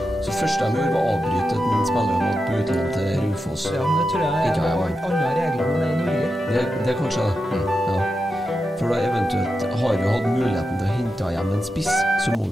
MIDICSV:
0, 0, Header, 1, 3, 480
1, 0, Start_track
1, 0, Key_signature, 1, "major"
1, 0, Tempo, 321888
1, 2565, Time_signature, 12, 3, 24, 8
1, 18415, End_track
2, 0, Start_track
2, 0, Title_t, "Flute"
2, 0, Program_c, 0, 73
2, 0, Note_on_c, 0, 74, 74
2, 377, Note_off_c, 0, 74, 0
2, 416, Note_on_c, 0, 79, 97
2, 1080, Note_off_c, 0, 79, 0
2, 1133, Note_on_c, 0, 79, 82
2, 1844, Note_on_c, 0, 81, 96
2, 1867, Note_off_c, 0, 79, 0
2, 2076, Note_on_c, 0, 79, 86
2, 2098, Note_off_c, 0, 81, 0
2, 2309, Note_off_c, 0, 79, 0
2, 2318, Note_on_c, 0, 83, 113
2, 2805, Note_on_c, 0, 81, 93
2, 2827, Note_off_c, 0, 83, 0
2, 3285, Note_on_c, 0, 79, 100
2, 3308, Note_off_c, 0, 81, 0
2, 3528, Note_on_c, 0, 76, 90
2, 3551, Note_off_c, 0, 79, 0
2, 3768, Note_on_c, 0, 74, 71
2, 3790, Note_off_c, 0, 76, 0
2, 4001, Note_on_c, 0, 76, 74
2, 4024, Note_off_c, 0, 74, 0
2, 4724, Note_off_c, 0, 76, 0
2, 5715, Note_on_c, 0, 83, 96
2, 6199, Note_on_c, 0, 81, 92
2, 6221, Note_off_c, 0, 83, 0
2, 6422, Note_off_c, 0, 81, 0
2, 6432, Note_on_c, 0, 81, 102
2, 6668, Note_on_c, 0, 79, 83
2, 6690, Note_off_c, 0, 81, 0
2, 6914, Note_on_c, 0, 78, 75
2, 6937, Note_off_c, 0, 79, 0
2, 7140, Note_off_c, 0, 78, 0
2, 7147, Note_on_c, 0, 76, 71
2, 7396, Note_on_c, 0, 79, 82
2, 7418, Note_off_c, 0, 76, 0
2, 7604, Note_off_c, 0, 79, 0
2, 7613, Note_on_c, 0, 79, 99
2, 7841, Note_on_c, 0, 81, 87
2, 7863, Note_off_c, 0, 79, 0
2, 8100, Note_on_c, 0, 79, 93
2, 8123, Note_off_c, 0, 81, 0
2, 8310, Note_off_c, 0, 79, 0
2, 8319, Note_on_c, 0, 76, 78
2, 9046, Note_on_c, 0, 74, 81
2, 9069, Note_off_c, 0, 76, 0
2, 10485, Note_off_c, 0, 74, 0
2, 11437, Note_on_c, 0, 81, 95
2, 11901, Note_on_c, 0, 79, 101
2, 11924, Note_off_c, 0, 81, 0
2, 12141, Note_off_c, 0, 79, 0
2, 12150, Note_on_c, 0, 79, 87
2, 12385, Note_on_c, 0, 78, 77
2, 12408, Note_off_c, 0, 79, 0
2, 12621, Note_on_c, 0, 76, 81
2, 12643, Note_off_c, 0, 78, 0
2, 12864, Note_on_c, 0, 74, 78
2, 12887, Note_off_c, 0, 76, 0
2, 13108, Note_off_c, 0, 74, 0
2, 13116, Note_on_c, 0, 76, 80
2, 13385, Note_on_c, 0, 79, 94
2, 13408, Note_off_c, 0, 76, 0
2, 13860, Note_on_c, 0, 78, 95
2, 13883, Note_off_c, 0, 79, 0
2, 14100, Note_on_c, 0, 76, 85
2, 14123, Note_off_c, 0, 78, 0
2, 14331, Note_on_c, 0, 74, 75
2, 14354, Note_off_c, 0, 76, 0
2, 14563, Note_off_c, 0, 74, 0
2, 14572, Note_on_c, 0, 74, 83
2, 14796, Note_on_c, 0, 76, 98
2, 14818, Note_off_c, 0, 74, 0
2, 15273, Note_on_c, 0, 78, 80
2, 15296, Note_off_c, 0, 76, 0
2, 15518, Note_off_c, 0, 78, 0
2, 15544, Note_on_c, 0, 79, 73
2, 16673, Note_off_c, 0, 79, 0
2, 17679, Note_on_c, 0, 79, 127
2, 18348, Note_off_c, 0, 79, 0
2, 18356, Note_on_c, 0, 74, 85
2, 18415, Note_off_c, 0, 74, 0
2, 18415, End_track
3, 0, Start_track
3, 0, Title_t, "Kora"
3, 0, Program_c, 1, 46
3, 0, Note_on_c, 1, 43, 68
3, 0, Note_on_c, 1, 64, 74
3, 0, Note_on_c, 1, 67, 59
3, 0, Note_on_c, 1, 69, 69
3, 0, Note_on_c, 1, 71, 65
3, 0, Note_on_c, 1, 72, 54
3, 0, Note_on_c, 1, 74, 61
3, 0, Note_on_c, 1, 79, 61
3, 250, Note_off_c, 1, 72, 0
3, 405, Note_on_c, 1, 55, 81
3, 426, Note_off_c, 1, 71, 0
3, 683, Note_off_c, 1, 69, 0
3, 883, Note_off_c, 1, 67, 0
3, 889, Note_on_c, 1, 67, 68
3, 1072, Note_off_c, 1, 79, 0
3, 1125, Note_on_c, 1, 52, 80
3, 1197, Note_off_c, 1, 55, 0
3, 1198, Note_off_c, 1, 43, 0
3, 1358, Note_off_c, 1, 67, 0
3, 1364, Note_on_c, 1, 67, 57
3, 1578, Note_off_c, 1, 74, 0
3, 1839, Note_on_c, 1, 59, 74
3, 1895, Note_off_c, 1, 64, 0
3, 2066, Note_off_c, 1, 67, 0
3, 2072, Note_on_c, 1, 67, 58
3, 2559, Note_on_c, 1, 79, 58
3, 2562, Note_on_c, 1, 43, 77
3, 2639, Note_off_c, 1, 52, 0
3, 3285, Note_on_c, 1, 55, 77
3, 3760, Note_off_c, 1, 67, 0
3, 3766, Note_on_c, 1, 67, 63
3, 3949, Note_off_c, 1, 79, 0
3, 4003, Note_on_c, 1, 48, 80
3, 4080, Note_off_c, 1, 43, 0
3, 4080, Note_off_c, 1, 55, 0
3, 4093, Note_off_c, 1, 59, 0
3, 4246, Note_on_c, 1, 64, 56
3, 4722, Note_on_c, 1, 55, 73
3, 4956, Note_off_c, 1, 64, 0
3, 4962, Note_on_c, 1, 64, 61
3, 5438, Note_on_c, 1, 43, 77
3, 5442, Note_on_c, 1, 79, 61
3, 5520, Note_off_c, 1, 48, 0
3, 5520, Note_off_c, 1, 55, 0
3, 5680, Note_on_c, 1, 74, 64
3, 5872, Note_off_c, 1, 67, 0
3, 6160, Note_on_c, 1, 55, 81
3, 6650, Note_on_c, 1, 67, 64
3, 6831, Note_off_c, 1, 79, 0
3, 6892, Note_on_c, 1, 52, 71
3, 6960, Note_off_c, 1, 43, 0
3, 6960, Note_off_c, 1, 55, 0
3, 7298, Note_off_c, 1, 64, 0
3, 7333, Note_off_c, 1, 74, 0
3, 7606, Note_on_c, 1, 59, 78
3, 7837, Note_off_c, 1, 67, 0
3, 7843, Note_on_c, 1, 67, 58
3, 8327, Note_on_c, 1, 43, 74
3, 8400, Note_off_c, 1, 52, 0
3, 8566, Note_on_c, 1, 76, 73
3, 8694, Note_on_c, 1, 78, 68
3, 8783, Note_off_c, 1, 67, 0
3, 8812, Note_off_c, 1, 76, 0
3, 8817, Note_on_c, 1, 76, 70
3, 8931, Note_on_c, 1, 79, 67
3, 9021, Note_off_c, 1, 78, 0
3, 9049, Note_on_c, 1, 78, 72
3, 9051, Note_on_c, 1, 55, 82
3, 9160, Note_off_c, 1, 76, 0
3, 9166, Note_on_c, 1, 76, 71
3, 9293, Note_on_c, 1, 74, 69
3, 9398, Note_off_c, 1, 76, 0
3, 9404, Note_on_c, 1, 76, 72
3, 9526, Note_off_c, 1, 74, 0
3, 9532, Note_on_c, 1, 74, 70
3, 9656, Note_on_c, 1, 71, 67
3, 9771, Note_off_c, 1, 74, 0
3, 9774, Note_on_c, 1, 48, 77
3, 9777, Note_on_c, 1, 74, 61
3, 9839, Note_off_c, 1, 43, 0
3, 9839, Note_off_c, 1, 55, 0
3, 9864, Note_off_c, 1, 59, 0
3, 9889, Note_off_c, 1, 71, 0
3, 9895, Note_on_c, 1, 71, 64
3, 10017, Note_on_c, 1, 72, 65
3, 10133, Note_on_c, 1, 69, 72
3, 10243, Note_off_c, 1, 71, 0
3, 10249, Note_on_c, 1, 71, 65
3, 10321, Note_off_c, 1, 79, 0
3, 10338, Note_off_c, 1, 72, 0
3, 10378, Note_on_c, 1, 67, 55
3, 10468, Note_off_c, 1, 78, 0
3, 10498, Note_off_c, 1, 69, 0
3, 10501, Note_on_c, 1, 55, 78
3, 10504, Note_on_c, 1, 69, 67
3, 10623, Note_on_c, 1, 66, 64
3, 10712, Note_off_c, 1, 67, 0
3, 10733, Note_on_c, 1, 67, 61
3, 10850, Note_on_c, 1, 64, 66
3, 10946, Note_off_c, 1, 76, 0
3, 10967, Note_off_c, 1, 66, 0
3, 10973, Note_on_c, 1, 66, 66
3, 11063, Note_off_c, 1, 67, 0
3, 11088, Note_off_c, 1, 64, 0
3, 11094, Note_on_c, 1, 64, 69
3, 11199, Note_on_c, 1, 43, 81
3, 11204, Note_on_c, 1, 79, 62
3, 11279, Note_off_c, 1, 48, 0
3, 11279, Note_off_c, 1, 55, 0
3, 11289, Note_off_c, 1, 66, 0
3, 11429, Note_off_c, 1, 74, 0
3, 11442, Note_on_c, 1, 74, 67
3, 11922, Note_on_c, 1, 55, 78
3, 12082, Note_off_c, 1, 71, 0
3, 12405, Note_on_c, 1, 67, 66
3, 12469, Note_off_c, 1, 69, 0
3, 12593, Note_off_c, 1, 79, 0
3, 12646, Note_on_c, 1, 52, 77
3, 12719, Note_off_c, 1, 43, 0
3, 12719, Note_off_c, 1, 55, 0
3, 12877, Note_off_c, 1, 67, 0
3, 12882, Note_on_c, 1, 67, 59
3, 13094, Note_off_c, 1, 74, 0
3, 13371, Note_on_c, 1, 59, 69
3, 13431, Note_off_c, 1, 64, 0
3, 13602, Note_off_c, 1, 67, 0
3, 13608, Note_on_c, 1, 67, 59
3, 14082, Note_on_c, 1, 43, 71
3, 14084, Note_on_c, 1, 79, 67
3, 14159, Note_off_c, 1, 52, 0
3, 14333, Note_on_c, 1, 74, 66
3, 14801, Note_on_c, 1, 55, 78
3, 15273, Note_off_c, 1, 67, 0
3, 15279, Note_on_c, 1, 67, 62
3, 15473, Note_off_c, 1, 79, 0
3, 15519, Note_on_c, 1, 48, 76
3, 15598, Note_off_c, 1, 43, 0
3, 15598, Note_off_c, 1, 55, 0
3, 15609, Note_off_c, 1, 59, 0
3, 15762, Note_on_c, 1, 64, 50
3, 15985, Note_off_c, 1, 74, 0
3, 16234, Note_on_c, 1, 55, 73
3, 16477, Note_off_c, 1, 64, 0
3, 16483, Note_on_c, 1, 64, 53
3, 16960, Note_on_c, 1, 43, 80
3, 16962, Note_on_c, 1, 74, 75
3, 17036, Note_off_c, 1, 48, 0
3, 17037, Note_off_c, 1, 55, 0
3, 17200, Note_off_c, 1, 74, 0
3, 17206, Note_on_c, 1, 74, 63
3, 17385, Note_off_c, 1, 67, 0
3, 17683, Note_on_c, 1, 55, 84
3, 18162, Note_on_c, 1, 67, 65
3, 18415, Note_off_c, 1, 43, 0
3, 18415, Note_off_c, 1, 55, 0
3, 18415, Note_off_c, 1, 64, 0
3, 18415, Note_off_c, 1, 67, 0
3, 18415, Note_off_c, 1, 74, 0
3, 18415, End_track
0, 0, End_of_file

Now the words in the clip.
så første de gjorde, var å avbryte en spiller de hadde på utlån til Raufoss. Ja, men det tror jeg er noen andre regler når det er i Norge. Det, det er kanskje det. Ja. For da eventuelt har vi hatt muligheten til å hente hjem en spiss, så må